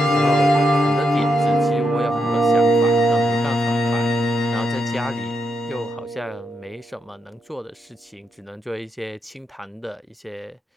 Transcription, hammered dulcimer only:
0.00 1.18 A#3 medium
0.00 1.51 C4 medium
0.00 0.54 D4 medium
0.00 0.22 F4 medium
0.00 3.05 G4 medium
0.23 2.25 F4 medium
0.55 1.84 D4 medium
1.18 2.17 A#3 medium
1.52 5.52 C4 medium
1.84 2.21 D4 soft
2.17 6.49 A#3 soft
2.21 6.54 D4 soft
2.21 6.58 F4 soft
2.29 6.62 A#4 soft

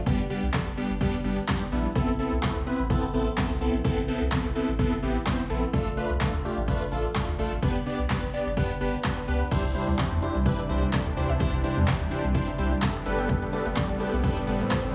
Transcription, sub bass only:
0.06 0.29 G1 loud
0.43 0.50 B1 loud
0.66 0.73 A1 medium
0.90 1.05 G1 medium
1.24 1.39 G1 medium
1.72 1.86 A#1 medium
1.95 2.18 A1 loud
2.31 2.38 B1 medium
2.55 2.62 C2 medium
2.79 2.94 A1 loud
3.14 3.28 A1 medium
3.50 3.57 B1 medium
3.61 3.69 B1 loud
3.73 3.80 A#1 medium
3.85 4.07 A1 loud
4.21 4.28 C2 medium
4.44 4.51 B1 medium
4.68 4.83 A1 medium
5.03 5.17 A1 medium
5.50 5.65 A#1 loud
5.74 5.96 A1 loud
6.09 6.16 C2 medium
6.33 6.40 D2 medium
6.57 6.72 A1 medium
6.92 7.06 A1 medium
7.28 7.35 D2 medium
7.39 7.47 A1 loud
7.51 7.58 G#1 medium
7.63 7.85 G1 loud
7.99 8.06 B1 medium
8.22 8.29 A1 medium
8.46 8.61 G1 medium
8.81 8.95 G1 medium
9.28 9.43 C#2 loud
9.51 9.74 C2 loud
9.88 9.95 D2 medium
10.11 10.18 E2 medium
10.35 10.50 C2 medium
10.69 10.84 C2 medium
11.06 11.13 D2 medium
11.17 11.25 D2 loud
11.29 11.36 C#2 medium
11.40 11.63 C2 loud
11.77 11.84 E2 medium
12.00 12.07 D2 medium
12.24 12.39 C2 medium
12.59 12.73 C2 medium
13.06 13.43 G1 loud
13.65 13.72 G1 medium
13.89 13.96 A1 medium
14.13 14.28 B1 medium
14.47 14.62 G1 medium
14.84 14.91 G1 medium

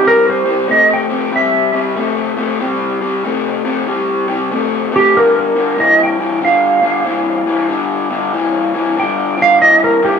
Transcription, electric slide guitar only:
0.07 0.27 A#4 medium
0.30 0.69 C5 medium
0.71 0.90 D#5 medium
0.94 1.33 G5 medium
1.36 2.58 E5 medium
4.96 5.16 G4 medium
5.17 5.37 A#4 medium
5.39 5.79 A#4 medium
5.80 6.00 D#5 medium
6.03 6.43 G5 medium
6.45 7.68 F5 medium
9.00 9.40 G5 medium
9.42 9.61 F5 medium
9.62 9.83 D#5 medium
9.84 10.04 A#4 medium
10.05 10.19 G4 medium

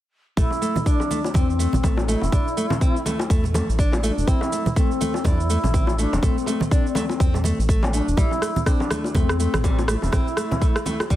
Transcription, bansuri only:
0.37 0.87 E4 loud
0.86 1.34 D4 loud
1.35 2.09 C4 loud
2.08 3.54 E4 loud
4.04 4.10 E4 medium
4.09 4.29 D4 loud
4.27 4.76 E4 loud
4.77 5.27 C4 medium
5.25 6.00 E4 loud
5.98 6.24 D4 medium
6.23 6.70 C4 loud
6.71 7.65 C4 medium
7.93 8.18 D4 loud
8.17 8.67 E4 loud
8.66 9.16 D4 loud
9.15 9.90 C4 medium
9.88 9.94 G4 medium
9.93 11.16 E4 loud

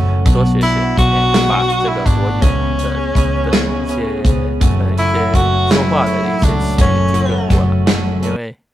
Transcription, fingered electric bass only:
0.00 0.24 F#1 loud
0.26 0.94 B1 loud
0.97 2.02 B1 medium
2.06 2.40 G#1 medium
2.42 3.11 C#2 loud
3.15 4.21 C#2 medium
4.25 4.59 C#2 medium
4.61 5.30 F#1 loud
5.34 6.38 F#1 medium
6.42 6.76 C#2 medium
6.78 7.47 F#1 loud
7.50 8.36 F#1 medium

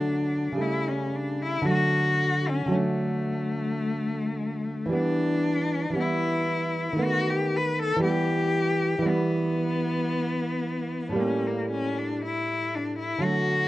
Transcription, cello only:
0.00 0.62 D4 medium
0.61 0.89 E4 medium
0.88 1.17 C#4 medium
1.15 1.43 D4 medium
1.41 1.69 E4 loud
1.70 2.50 F#4 loud
2.49 2.77 C#4 medium
2.75 4.93 A3 medium
4.94 6.02 D4 loud
6.01 7.05 E4 medium
7.04 7.31 F#4 loud
7.30 7.58 G4 medium
7.56 7.81 B4 loud
7.79 8.04 A4 loud
8.04 9.11 G4 loud
9.09 11.22 B3 medium
11.20 11.48 C#4 medium
11.46 11.71 A#3 medium
11.71 12.00 C#4 medium
11.98 12.25 D4 medium
12.25 12.76 E4 medium
12.75 12.99 D4 medium
12.99 13.25 E4 medium
13.24 13.67 F#4 loud

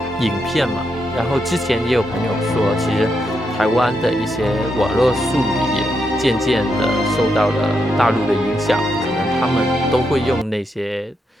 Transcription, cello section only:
0.00 0.96 F4 soft
0.96 2.09 A4 soft
2.11 3.24 A4 medium
3.26 3.64 F#4 medium
3.64 4.00 E4 soft
4.01 4.39 E4 soft
4.40 4.79 D#4 medium
4.78 5.17 G4 medium
5.16 5.55 F4 medium
5.55 5.94 D#4 medium
5.93 6.31 G4 medium
6.33 6.71 G4 medium
6.71 7.10 F4 medium
7.09 7.48 D#4 medium
7.48 7.87 G4 medium
7.87 8.26 F4 soft
8.26 8.65 D#4 soft
8.66 9.05 F4 soft
9.05 9.44 G4 medium
9.44 9.83 F4 medium
9.84 10.41 D4 medium

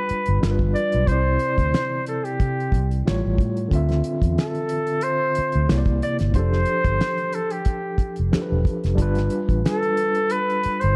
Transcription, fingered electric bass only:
0.11 muted fingered electric bass stroke soft
0.28 0.41 G1 medium
0.43 0.58 G1 medium
0.60 0.73 G1 medium
0.94 1.07 B1 medium
1.09 1.37 C2 medium
1.59 1.72 D2 medium
2.41 2.75 C3 medium
2.73 3.01 C2 medium
3.09 3.23 A1 medium
3.26 3.38 A1 medium
3.40 3.68 A2 medium
3.73 4.01 D2 medium
4.23 4.36 E2 medium
5.38 muted fingered electric bass stroke soft
5.56 5.68 D2 medium
5.71 5.85 C2 medium
5.87 6.00 C2 medium
6.21 6.34 G1 medium
6.35 6.63 F1 loud
6.86 6.99 G1 medium
7.99 muted fingered electric bass stroke soft
8.19 8.32 F1 medium
8.52 8.65 E1 medium
8.84 8.97 F1 medium
8.99 9.28 G1 loud
9.49 9.63 A1 medium
10.66 muted fingered electric bass stroke soft
10.84 10.95 G1 medium

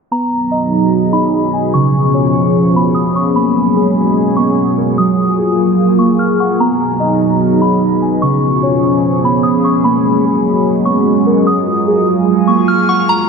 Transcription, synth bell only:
0.12 1.09 A#5 medium
1.13 1.32 B5 medium
1.74 2.71 C#6 medium
2.76 2.95 B5 medium
2.95 3.14 D#6 medium
3.16 3.35 C#6 medium
3.36 4.33 B5 medium
4.37 4.56 C#6 medium
4.98 5.95 D#6 medium
5.99 6.18 C#6 medium
6.19 6.39 F6 medium
6.40 6.59 C#6 medium
6.60 7.58 A#5 medium
7.62 7.81 B5 medium
8.22 9.19 C#6 loud
9.25 9.44 B5 medium
9.43 9.63 D#6 medium
9.64 9.84 C#6 medium
9.84 10.82 B5 medium
10.85 11.05 C#6 medium
11.47 12.44 D#6 medium
12.47 12.67 C#6 medium
12.68 12.87 F6 medium
12.89 13.08 C#6 medium
13.09 13.29 A#5 medium

